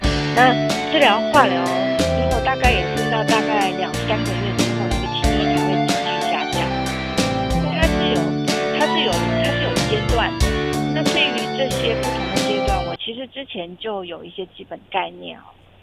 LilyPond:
<<
  \new Staff \with { instrumentName = "Electric slide guitar" } { \time 4/4 \key d \mixolydian \tempo 4 = 93 r8 e''8 fis''8 e''8 d''8 e''4 c''8~ | c''8 d''2 r4 g''16 a''16 | f''16 f''16 a''16 f''16 f''16 a''16 f''16 g''16 a''16 g''16 g''4. | r4. b''16 bes''16 a''16 e''16 d''16 b'16 bes'16 a'16 e'8 |
fis'8 r2 a''16 g''4~ g''16 | }
  \new Staff \with { instrumentName = "Tonewheel organ" } { \time 4/4 \key d \mixolydian <d' a' fis''>2 <c' g' e''>2 | <d' a' fis''>2 <bes f' d''>2 | <d' a' fis''>2 <c' g' e''>2 | <d' a' fis''>2 <f bes d''>2 |
<d' a' fis''>2 <c' g' e''>2 | }
  \new Staff \with { instrumentName = "Steel-string acoustic guitar" } { \time 4/4 \key d \mixolydian <d a d' fis'>8 <a d' fis'>8 <d a d' fis'>8 <a d' fis'>8 <e g c' g'>8 <g c' g'>8 <c e g c' g'>8 <g c' g'>8 | <d a d' fis'>8 <a d' fis'>8 <d a d' fis'>8 <a d' fis'>8 <d bes d' f'>8 <bes d' f'>8 <bes, d bes d' f'>8 <bes d' f'>8 | <d a d' fis'>8 <a d' fis'>8 <d a d' fis'>8 <a d' fis'>8 <e g c' g'>8 <g c' g'>8 <c e g c' g'>8 <g c' g'>8 | <d a d' fis'>8 <a d' fis'>8 <d a d' fis'>8 <a d' fis'>8 <f bes d' f'>8 <bes d' f'>8 <bes, f bes d' f'>8 <bes d'>8 |
<d a d' fis'>8 <a d' fis'>8 <d a d' fis'>8 <a d' fis'>8 <e g c' g'>8 <g c' g'>8 <c e g c' g'>8 <g c' g'>8 | }
  \new Staff \with { instrumentName = "Overdriven electric guitar" } { \clef bass \time 4/4 \key d \mixolydian <d a d'>8 <d a>8 <d a d'>8 <d a>8 <c e g>8 <c e g>8 <c e>8 <c e>8 | <d a d'>8 <d a>8 <d a d'>8 <d a>8 <bes, d bes>8 <bes, d bes>8 <bes, d>8 <bes, d>8 | <d a d'>8 <d a>8 <d a d'>8 <d a>8 <c e g>8 <c e g>8 <c e>8 <c e>8 | <d a d'>8 <d a>8 <d a d'>8 <d a>8 <bes, d bes>8 <bes, d bes>8 <bes, d>8 <bes, d>8 |
<d a d'>8 <d a>8 <d a d'>8 <d a>8 <c e g>8 <c e g>8 <c e>8 <c e>8 | }
  \new Staff \with { instrumentName = "Fingered electric bass" } { \clef bass \time 4/4 \key d \mixolydian d8 d8 r4 c4 e,8 r8 | d,8 d8 r4 bes,,4 bes,8 r8 | d,8 d8 r4 c,4 a,,8 r8 | d,8 d8 r4 bes,,4 cis,8 r8 |
d,8 d8 r4 c,4 c8 r8 | }
  \new DrumStaff \with { instrumentName = "Drums" } \drummode { \time 4/4 <cymc bd>8 hh8 <hh sn>8 hh8 hh8 hh8 <hh sn>8 <hh bd>8 | <hh bd>8 hh8 <hh sn>8 hh8 hh8 hh8 <hh sn>8 <hh bd>8 | <hh bd>8 hh8 <hh sn>8 hh8 hh8 hh8 <hh sn>8 <hh bd>8 | <hh bd>8 hh8 <hh sn>8 hh8 hh8 hh8 <hh sn>8 <hh bd>8 |
<hh bd>8 hh8 <hh sn>8 hh8 hh8 hh8 <hh sn>8 <hh bd>8 | }
>>